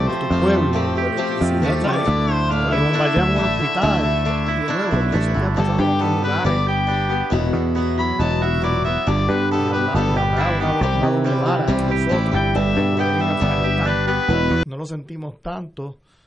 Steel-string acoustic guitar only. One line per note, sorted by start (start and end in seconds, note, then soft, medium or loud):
0.09 0.31 A3 soft
0.09 0.31 C4 medium
0.09 0.31 G4 medium
0.31 0.53 F3 medium
0.31 0.54 A3 medium
0.31 0.53 C4 medium
0.31 0.51 G4 medium
0.53 0.73 A3 soft
0.53 0.74 C4 soft
0.53 0.75 G4 soft
0.73 0.96 F3 medium
0.73 0.97 A3 medium
0.73 0.96 C4 medium
0.73 0.94 G4 medium
0.95 1.17 A3 soft
0.95 1.17 C4 medium
0.95 1.18 G4 medium
1.17 1.40 F3 medium
1.17 1.41 A3 loud
1.17 1.40 C4 loud
1.17 1.38 G4 loud
1.39 1.62 A3 medium
1.39 1.63 C4 medium
1.39 1.62 G4 medium
1.62 1.84 F3 medium
1.62 1.85 A3 medium
1.62 1.83 C4 medium
1.62 1.81 G4 medium
1.82 2.04 A3 soft
1.82 2.06 C4 soft
1.82 2.06 G4 medium
2.05 2.28 D3 medium
2.05 2.28 A3 medium
2.05 2.27 D4 medium
2.05 2.26 E4 medium
2.27 2.50 A3 soft
2.27 2.51 D4 soft
2.27 2.50 E4 medium
2.50 2.72 D3 medium
2.50 2.73 A3 medium
2.50 2.72 D4 medium
2.50 2.70 E4 medium
2.71 2.92 A3 soft
2.71 2.93 D4 medium
2.71 2.94 E4 medium
2.93 3.16 D3 medium
2.93 3.16 A3 medium
2.93 3.15 D4 medium
2.93 3.13 E4 medium
3.14 3.37 D4 medium
3.14 3.37 E4 medium
3.18 3.37 A3 soft
3.36 3.59 D3 medium
3.36 3.60 A3 medium
3.36 3.59 D4 medium
3.36 3.58 E4 medium
3.59 3.81 A3 soft
3.59 3.82 D4 medium
3.59 3.82 E4 medium
3.82 4.04 D3 medium
3.82 4.04 A3 medium
3.82 4.04 D4 medium
3.82 4.02 E4 medium
4.03 4.25 A3 medium
4.03 4.27 D4 soft
4.03 4.25 E4 medium
4.25 4.48 D3 medium
4.25 4.48 A3 medium
4.25 4.47 D4 medium
4.25 4.45 E4 medium
4.46 4.68 A3 soft
4.46 4.69 D4 medium
4.46 4.69 E4 medium
4.68 4.91 D3 loud
4.68 4.91 A3 loud
4.68 4.91 D4 loud
4.68 4.90 E4 loud
4.91 5.12 A3 medium
4.91 5.13 D4 medium
4.91 5.13 E4 medium
5.12 5.35 D3 medium
5.12 5.35 A3 medium
5.12 5.35 D4 medium
5.12 5.33 E4 medium
5.34 5.57 A3 medium
5.34 5.57 D4 medium
5.34 5.57 E4 medium
5.56 5.79 G2 medium
5.56 5.79 D3 medium
5.56 5.79 G3 medium
5.56 5.79 B3 medium
5.56 5.78 D4 medium
5.56 5.77 G4 medium
5.78 5.98 G3 soft
5.78 6.00 B3 soft
5.78 6.01 D4 soft
5.78 6.01 G4 medium
5.99 6.22 G3 medium
5.99 6.23 B3 medium
5.99 6.23 D4 medium
5.99 6.21 G4 medium
6.22 6.44 G3 soft
6.22 6.45 B3 soft
6.22 6.45 D4 medium
6.22 6.45 G4 soft
6.44 6.66 G2 medium
6.44 6.67 D3 medium
6.44 6.67 G3 medium
6.44 6.67 B3 medium
6.44 6.66 D4 medium
6.44 6.65 G4 loud
6.66 6.86 G3 soft
6.66 6.87 B3 soft
6.66 6.88 D4 medium
6.66 6.88 G4 medium
6.87 7.10 G3 medium
6.87 7.10 B3 medium
6.87 7.08 D4 medium
6.91 7.07 G4 medium
7.09 7.31 G3 soft
7.09 7.31 B3 soft
7.09 7.32 D4 medium
7.09 7.31 G4 medium
7.30 7.53 E2 medium
7.30 7.54 B2 medium
7.30 7.54 F#3 medium
7.30 7.54 B3 medium
7.30 7.53 E4 medium
7.30 7.52 F#4 medium
7.53 7.74 F#3 soft
7.53 7.75 B3 medium
7.53 7.76 E4 medium
7.53 7.75 F#4 medium
7.75 7.97 F#3 medium
7.75 7.98 B3 medium
7.75 7.98 E4 medium
7.75 7.96 F#4 medium
7.97 8.19 F#3 soft
7.97 8.20 B3 soft
7.97 8.20 E4 medium
7.97 8.19 F#4 medium
8.20 8.41 E2 medium
8.20 8.42 B2 medium
8.20 8.42 F#3 medium
8.20 8.42 B3 medium
8.20 8.42 E4 medium
8.20 8.40 F#4 medium
8.42 8.61 F#3 soft
8.42 8.62 B3 soft
8.42 8.63 E4 medium
8.42 8.63 F#4 medium
8.62 8.84 F#3 medium
8.62 8.85 B3 medium
8.62 8.85 E4 medium
8.62 8.83 F#4 medium
8.84 9.07 F#3 soft
8.84 9.07 B3 soft
8.84 9.07 E4 soft
8.84 9.06 F#4 medium
9.07 9.29 G2 medium
9.07 9.29 D3 medium
9.07 9.29 G3 medium
9.07 9.29 B3 medium
9.07 9.28 D4 medium
9.07 9.27 G4 medium
9.28 9.50 G3 soft
9.28 9.50 B3 soft
9.28 9.51 D4 soft
9.28 9.50 G4 medium
9.51 9.73 G3 medium
9.51 9.73 B3 medium
9.51 9.73 D4 medium
9.51 9.72 G4 medium
9.73 9.95 G3 soft
9.73 9.95 B3 medium
9.73 9.95 D4 medium
9.73 9.94 G4 medium
9.95 10.16 G2 medium
9.95 10.17 D3 medium
9.95 10.17 G3 medium
9.95 10.17 B3 medium
9.95 10.16 D4 medium
9.95 10.15 G4 medium
10.16 10.35 G3 soft
10.16 10.37 B3 soft
10.16 10.38 D4 medium
10.16 10.38 G4 medium
10.37 10.59 G3 medium
10.37 10.60 B3 medium
10.37 10.60 D4 medium
10.37 10.59 G4 medium
10.60 10.82 G3 soft
10.60 10.83 B3 soft
10.60 10.82 D4 medium
10.60 10.81 G4 medium
10.82 11.03 C3 medium
10.82 11.04 G3 medium
10.82 11.04 C4 medium
10.82 11.03 E4 medium
10.82 11.02 G4 medium
11.03 11.24 C4 soft
11.03 11.25 E4 soft
11.03 11.25 G4 medium
11.24 11.46 G3 medium
11.24 11.47 C4 medium
11.24 11.46 E4 medium
11.24 11.44 G4 medium
11.46 11.68 C4 medium
11.46 11.69 E4 medium
11.46 11.68 G4 medium
11.68 11.90 C3 medium
11.68 11.90 G3 loud
11.68 11.90 C4 medium
11.68 11.88 E4 medium
11.68 11.87 G4 medium
11.88 12.10 C4 soft
11.88 12.10 E4 medium
11.88 12.11 G4 medium
12.09 12.32 G3 medium
12.09 12.33 C4 medium
12.09 12.32 E4 medium
12.09 12.30 G4 medium
12.31 12.55 C4 soft
12.31 12.55 E4 medium
12.31 12.54 G4 medium
12.55 12.77 G2 medium
12.55 12.77 D3 medium
12.55 12.77 G3 medium
12.55 12.76 B3 medium
12.55 12.75 D4 medium
12.55 12.74 G4 medium
12.75 12.96 G3 soft
12.75 12.97 B3 soft
12.75 12.98 D4 soft
12.75 12.98 G4 medium
12.97 13.19 G3 medium
12.97 13.20 B3 medium
12.97 13.19 D4 medium
12.97 13.18 G4 medium
13.20 13.40 G3 soft
13.20 13.40 B3 soft
13.20 13.41 D4 soft
13.20 13.41 G4 medium
13.40 13.63 G2 medium
13.40 13.63 D3 medium
13.40 13.63 G3 medium
13.40 13.63 B3 medium
13.40 13.62 D4 loud
13.40 13.61 G4 medium
13.62 13.82 G3 soft
13.62 13.84 B3 soft
13.62 13.85 D4 medium
13.62 13.85 G4 medium
13.84 14.06 G3 medium
13.84 14.07 B3 medium
13.84 14.07 D4 medium
13.84 14.06 G4 medium
14.07 14.30 G3 soft
14.07 14.29 B3 medium
14.07 14.29 D4 soft
14.07 14.29 G4 medium
14.29 14.51 E2 medium
14.29 14.51 B2 medium
14.29 14.51 F#3 medium
14.29 14.51 B3 medium
14.29 14.51 E4 medium
14.29 14.49 F#4 medium
14.51 14.63 F#3 soft
14.51 14.63 B3 soft
14.51 14.63 E4 soft
14.51 14.63 F#4 medium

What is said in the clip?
o tu pueblo. Tu electricidad y, bombardean un hospital. Y de nuevo yo sé que ha pasado en otros lugares eh, y y, habla, y habrá una, una doble vara en nosotros que cuando es en Afganistán no lo sentimos tanto